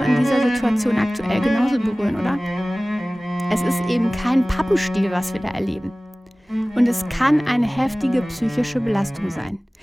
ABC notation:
X:1
M:4/4
L:1/16
Q:1/4=77
K:F#m
V:1 name="Cello" clef=bass
D, C B, A, G,2 F, C B, A, G, F, ^E, F, G, E, | ^E,4 F,8- F,2 z2 | A, G, F, E, D,2 C, G, F, E, D,2 C,2 E, D, |]